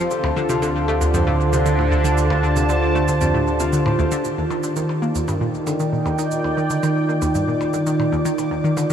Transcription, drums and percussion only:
0.11 shaker medium
0.24 percussion blips medium
0.49 shaker medium
0.62 shaker soft
1.01 shaker medium
1.14 shaker soft
1.53 shaker medium
1.66 shaker soft
2.05 shaker medium
2.18 shaker medium
2.30 percussion blips medium
2.56 shaker medium
2.69 shaker medium
3.08 shaker medium
3.21 shaker soft
3.60 shaker medium
3.73 shaker medium
3.86 percussion blips medium
4.12 shaker medium
4.25 shaker soft
4.50 percussion blips soft
4.63 shaker medium
4.76 shaker soft
4.89 percussion blips soft
5.15 shaker medium
5.28 percussion blips soft
5.28 shaker soft
5.67 percussion blips soft
5.67 shaker medium
5.80 shaker soft
6.06 percussion blips soft
6.19 shaker medium
6.31 shaker soft
6.44 percussion blips soft
6.70 shaker medium
6.83 percussion blips soft
6.83 shaker soft
7.22 percussion blips soft
7.22 shaker medium
7.35 shaker soft
7.61 percussion blips soft
7.74 shaker medium
7.87 shaker soft
8.00 percussion blips soft
8.25 shaker medium
8.38 percussion blips soft
8.38 shaker soft
8.77 percussion blips soft
8.77 shaker medium

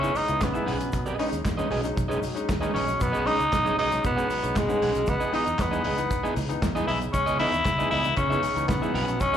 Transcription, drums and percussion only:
0.04 shaker medium
0.15 open hi-hat medium
0.15 muted conga soft
0.15 low conga medium
0.15 shaker medium
0.28 closed hi-hat soft
0.28 shaker medium
0.41 kick loud
0.41 snare loud
0.41 clap loud
0.41 closed hi-hat medium
0.41 high conga medium
0.41 shaker medium
0.55 shaker medium
0.67 open hi-hat medium
0.67 high conga medium
0.80 closed hi-hat medium
0.80 shaker medium
0.92 kick medium
0.92 closed hi-hat medium
0.92 shaker medium
1.06 shaker medium
1.19 open hi-hat medium
1.33 closed hi-hat soft
1.33 shaker medium
1.45 kick loud
1.45 snare medium
1.45 clap medium
1.45 closed hi-hat medium
1.45 high conga medium
1.45 shaker medium
1.59 shaker medium
1.71 open hi-hat medium
1.71 muted conga medium
1.71 low conga medium
1.84 closed hi-hat soft
1.84 shaker medium
1.97 kick loud
1.97 closed hi-hat medium
1.97 shaker medium
2.11 shaker medium
2.23 open hi-hat medium
2.23 muted conga soft
2.23 low conga medium
2.23 shaker medium
2.36 closed hi-hat soft
2.36 shaker soft
2.49 kick loud
2.49 snare loud
2.49 clap medium
2.49 closed hi-hat medium
2.49 high conga loud
2.49 shaker medium
2.63 shaker medium
2.75 open hi-hat medium
2.75 high conga medium
2.88 closed hi-hat soft
2.88 shaker medium
3.00 kick medium
3.00 closed hi-hat medium
3.00 muted conga soft
3.00 shaker medium
3.14 shaker medium
3.27 open hi-hat medium
3.40 closed hi-hat soft
3.40 shaker medium
3.53 kick loud
3.53 snare loud
3.53 clap medium
3.53 closed hi-hat medium
3.53 high conga medium
3.53 shaker medium
3.66 shaker medium
3.79 open hi-hat medium
3.79 muted conga medium
3.92 closed hi-hat soft
3.92 low conga medium
3.92 shaker medium
4.04 kick loud
4.04 closed hi-hat medium
4.04 shaker medium
4.18 shaker medium
4.30 open hi-hat medium
4.30 muted conga medium
4.30 low conga medium
4.30 shaker medium
4.43 closed hi-hat medium
4.43 shaker medium
4.56 kick loud
4.56 snare loud
4.56 clap medium
4.56 closed hi-hat medium
4.56 high conga medium
4.56 shaker medium
4.70 shaker medium
4.82 open hi-hat medium
4.82 high conga medium
4.95 closed hi-hat soft
4.95 shaker medium
5.06 kick medium
5.06 closed hi-hat medium
5.06 muted conga soft
5.06 shaker medium
5.21 shaker medium
5.34 open hi-hat medium
5.47 closed hi-hat soft
5.47 shaker medium
5.59 kick loud
5.59 snare loud
5.59 clap medium
5.59 closed hi-hat medium
5.59 high conga medium
5.59 shaker medium
5.73 shaker medium
5.84 open hi-hat medium
5.84 muted conga medium
5.84 low conga medium
5.98 closed hi-hat soft
5.98 shaker medium
6.11 kick loud
6.11 closed hi-hat medium
6.11 shaker medium
6.25 shaker medium
6.36 open hi-hat medium
6.36 muted conga medium
6.36 low conga medium
6.36 shaker medium
6.50 closed hi-hat medium
6.50 shaker soft
6.62 kick loud
6.62 snare loud
6.62 clap medium
6.62 closed hi-hat medium
6.62 high conga medium
6.62 shaker medium
6.77 shaker medium
6.88 open hi-hat medium
6.88 high conga medium
7.02 closed hi-hat soft
7.02 shaker soft
7.14 kick medium
7.14 closed hi-hat medium
7.14 shaker medium
7.27 shaker medium
7.39 open hi-hat medium
7.52 closed hi-hat medium
7.52 shaker medium
7.65 kick loud
7.65 snare loud
7.65 clap medium
7.65 closed hi-hat medium
7.65 high conga medium
7.65 shaker medium
7.80 shaker medium
7.91 open hi-hat medium
7.91 muted conga medium
8.04 closed hi-hat soft
8.04 low conga medium
8.04 shaker medium
8.16 kick loud
8.16 closed hi-hat medium
8.16 shaker medium
8.32 shaker medium
8.43 open hi-hat medium
8.43 muted conga medium
8.43 low conga medium
8.43 shaker medium
8.56 closed hi-hat medium
8.56 shaker medium
8.69 kick loud
8.69 snare loud
8.69 clap medium
8.69 closed hi-hat medium
8.69 high conga loud
8.69 shaker medium
8.83 shaker medium
8.94 open hi-hat medium
8.94 high conga medium
9.08 closed hi-hat medium
9.08 shaker medium
9.20 kick loud
9.20 closed hi-hat medium
9.20 muted conga soft
9.20 shaker medium

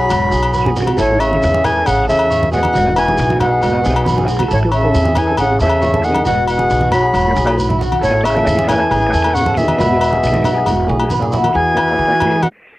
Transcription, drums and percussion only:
0.10 low agogo medium
0.10 shekere medium
0.32 shekere medium
0.43 low agogo medium
0.54 shekere medium
0.66 high conga medium
0.66 low conga medium
0.76 low conga medium
0.76 shekere medium
0.87 high conga medium
0.87 low agogo medium
0.98 shekere loud
1.20 low agogo medium
1.20 shekere medium
1.33 high conga medium
1.43 shekere loud
1.54 high conga medium
1.64 low conga medium
1.64 low agogo medium
1.64 shekere medium
1.86 low agogo medium
1.86 shekere medium
2.10 shekere medium
2.19 low agogo medium
2.31 shekere medium
2.43 high conga medium
2.43 low conga medium
2.53 low conga medium
2.53 shekere medium
2.63 high conga medium
2.63 low agogo medium
2.75 shekere medium
2.96 low agogo medium
2.96 shekere medium
3.08 high conga medium
3.18 shekere loud
3.30 high conga medium
3.40 low conga medium
3.40 low agogo medium
3.40 shekere medium
3.62 low agogo medium
3.62 shekere medium
3.85 shekere medium
3.96 low agogo medium
4.06 high conga medium
4.06 shekere medium
4.18 high conga medium
4.18 low conga medium
4.28 low conga medium
4.28 shekere medium
4.39 high conga medium
4.39 low agogo medium
4.51 shekere medium
4.72 low agogo medium
4.72 shekere medium
4.95 shekere medium
5.05 high conga medium
5.15 low conga medium
5.15 low agogo medium
5.15 shekere medium
5.37 low agogo medium
5.37 shekere medium
5.60 shekere medium
5.70 low agogo medium
5.82 shekere medium
5.94 high conga medium
5.94 low conga medium
6.04 shekere medium
6.15 high conga medium
6.15 low agogo medium
6.26 shekere medium
6.48 low agogo medium
6.48 shekere medium
6.59 high conga medium
6.70 shekere medium
6.81 high conga medium
6.92 low conga medium
6.92 low agogo medium
6.92 shekere medium
7.14 low agogo medium
7.14 shekere medium
7.36 shekere medium
7.47 low agogo medium
7.59 shekere medium
7.70 high conga medium
7.70 low conga medium
7.81 low conga medium
7.81 shekere medium
7.92 high conga medium
7.92 low agogo medium
8.03 shekere loud
8.25 low agogo medium
8.25 shekere medium
8.37 high conga medium
8.47 shekere medium
8.59 high conga medium
8.69 low conga medium
8.69 low agogo medium
8.69 shekere medium
8.91 low agogo medium
8.91 shekere medium
9.13 shekere medium
9.24 low agogo medium
9.36 shekere loud
9.46 high conga medium
9.46 low conga medium
9.57 low conga medium
9.57 shekere medium
9.68 high conga medium
9.68 low agogo medium
9.80 shekere medium
10.01 low agogo medium
10.01 shekere medium
10.13 high conga medium
10.23 shekere medium
10.34 high conga medium
10.44 low conga medium
10.44 low agogo medium
10.44 shekere medium
10.66 low agogo medium
10.66 shekere medium
11.00 low agogo medium
11.10 high conga medium
11.10 shekere medium
11.22 low conga medium
11.32 low conga medium
11.32 shekere medium
11.44 high conga medium
11.44 low agogo medium
11.77 high conga medium
11.77 low agogo medium
12.20 low conga medium
12.20 low agogo medium
12.42 high conga medium
12.42 low agogo medium

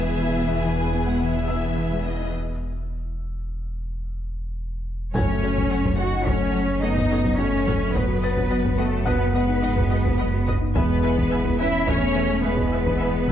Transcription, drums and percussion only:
5.15 taiko medium
5.57 taiko medium
5.85 taiko medium
6.27 taiko medium
6.97 taiko medium
7.25 taiko medium
7.67 taiko medium
7.95 taiko medium
8.37 taiko medium
8.65 taiko medium
9.07 taiko medium
9.78 taiko medium
10.06 taiko medium
10.48 taiko medium
10.76 taiko medium
11.18 taiko medium
11.46 taiko medium
11.88 taiko medium
12.58 taiko medium
12.86 taiko medium
13.28 taiko medium

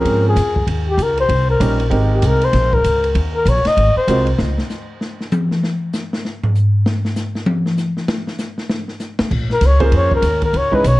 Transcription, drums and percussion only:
0.05 ride medium
0.37 snare soft
0.37 hi-hat pedal medium
0.37 ride medium
0.56 kick medium
0.67 ride medium
0.99 hi-hat pedal medium
0.99 ride medium
1.18 ride soft
1.29 ride medium
1.61 hi-hat pedal medium
1.61 ride medium
1.80 ride medium
1.91 ride medium
2.22 hi-hat pedal medium
2.22 ride medium
2.41 ride medium
2.53 snare soft
2.53 ride medium
2.73 kick medium
2.84 hi-hat pedal medium
2.84 ride medium
3.04 ride soft
3.15 ride medium
3.46 hi-hat pedal medium
3.46 ride medium
3.65 snare medium
3.65 ride medium
3.77 ride medium
4.08 hi-hat pedal medium
4.08 ride medium
4.27 ride medium
4.38 snare medium
4.58 snare medium
4.70 snare soft
4.70 hi-hat pedal medium
5.01 snare soft
5.21 snare soft
5.32 hi-hat pedal medium
5.32 high tom loud
5.51 snare soft
5.63 snare medium
5.93 snare medium
5.93 hi-hat pedal medium
6.13 snare medium
6.25 snare soft
6.44 floor tom loud
6.55 hi-hat pedal medium
6.86 snare loud
7.05 snare medium
7.16 snare medium
7.16 hi-hat pedal medium
7.35 snare soft
7.46 high tom loud
7.66 snare soft
7.77 snare soft
7.77 hi-hat pedal medium
7.97 snare soft
8.08 snare loud
8.27 snare medium
8.38 snare medium
8.38 hi-hat pedal medium
8.58 snare soft
8.70 snare medium
8.88 snare soft
9.00 snare soft
9.00 hi-hat pedal medium
9.19 snare loud
9.31 kick medium
9.31 crash medium
9.50 snare soft
9.61 snare soft
9.61 hi-hat pedal medium
9.61 ride medium
9.80 kick medium
9.80 ride soft
9.92 ride medium
10.12 kick medium
10.22 snare soft
10.22 hi-hat pedal medium
10.22 ride medium
10.42 kick medium
10.42 ride medium
10.54 ride medium
10.73 kick medium
10.84 hi-hat pedal medium
10.84 ride medium

